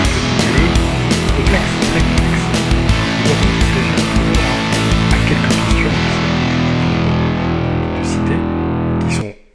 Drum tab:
CC |x-------|--------|--------|--------|
HH |--o-o-o-|o-o-o-o-|o-o-o-o-|o-o-o-o-|
SD |--o---o-|--o---o-|--o---o-|--o---o-|
BD |o--oo--o|o--oo--o|o--oo--o|o--oo--o|

CC |--------|--------|
HH |--------|--------|
SD |--------|--------|
BD |--------|--------|